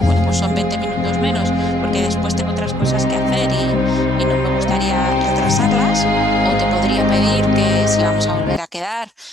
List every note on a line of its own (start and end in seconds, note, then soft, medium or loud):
0.00 0.48 F1 soft
0.00 2.79 F1 medium
0.00 0.48 F2 medium
0.00 2.78 F2 medium
0.00 1.40 F2 medium
0.00 2.77 F3 medium
0.00 2.79 G#3 medium
0.00 2.68 C4 soft
0.00 2.78 C4 soft
0.00 5.56 C4 soft
0.00 5.56 C4 medium
0.00 2.82 G#4 soft
0.00 2.78 G#4 medium
0.00 2.77 C5 soft
0.00 2.55 F5 medium
0.51 0.93 G#3 soft
0.51 0.94 C4 soft
0.51 0.93 C5 soft
0.97 1.42 F1 soft
0.97 1.42 F2 soft
1.43 1.85 G#3 soft
1.43 1.86 C4 soft
1.43 1.86 C5 soft
1.90 2.35 F1 soft
1.90 2.35 F2 soft
2.35 2.78 G#3 soft
2.35 2.78 C4 soft
2.35 2.78 C5 soft
2.65 5.54 C3 soft
2.69 6.59 C4 soft
2.74 5.59 G4 soft
2.78 3.26 C2 medium
2.78 3.26 C3 soft
2.78 4.17 C3 medium
2.78 5.59 G3 medium
2.78 5.55 C5 soft
2.82 5.56 C2 medium
2.82 5.56 C3 medium
2.82 5.56 G3 medium
2.82 8.43 D#4 medium
2.82 3.75 G4 medium
2.82 3.77 D#5 medium
3.28 3.69 G3 soft
3.28 3.70 C4 soft
3.28 3.70 C5 soft
3.73 4.19 C2 medium
3.73 4.19 C3 medium
3.73 4.67 D#4 medium
3.73 4.71 C5 medium
4.20 4.65 G3 soft
4.20 4.65 C4 soft
4.20 4.65 C5 soft
4.69 5.13 C2 medium
4.69 5.14 C3 soft
4.69 5.60 C5 medium
4.69 5.61 G5 medium
5.15 5.56 G3 soft
5.15 5.56 C4 soft
5.15 5.56 C5 soft
5.42 8.42 G#2 medium
5.47 8.56 D#3 soft
5.51 8.56 G#3 soft
5.56 6.03 G#1 medium
5.56 6.03 G#2 medium
5.56 6.96 G#4 loud
5.56 8.49 C5 soft
5.56 7.00 F5 loud
5.60 8.47 G#1 medium
5.60 8.47 G#2 medium
5.60 8.56 D#3 medium
5.60 8.56 G#3 medium
5.60 8.43 C4 medium
5.60 8.30 C4 medium
6.05 6.47 G#3 soft
6.05 6.47 D#4 soft
6.05 6.48 C5 soft
6.51 6.97 G#1 medium
6.51 6.97 G#2 medium
6.98 7.42 G#3 soft
6.98 7.42 D#4 soft
6.98 8.45 G4 medium
6.98 7.42 C5 soft
6.98 8.46 D#5 medium
7.47 7.94 G#1 soft
7.47 7.94 G#2 soft
7.96 8.43 G#3 soft
7.96 8.43 D#4 soft
7.96 8.43 C5 soft
8.29 8.56 C#3 soft
8.34 8.56 C#4 soft
8.42 8.56 C#3 soft
8.42 8.56 G4 medium
8.42 8.56 C#5 soft
8.46 8.56 C#2 soft
8.46 8.56 C#3 medium
8.46 8.56 C#4 soft
8.46 8.56 D#4 soft
8.46 8.56 D#5 medium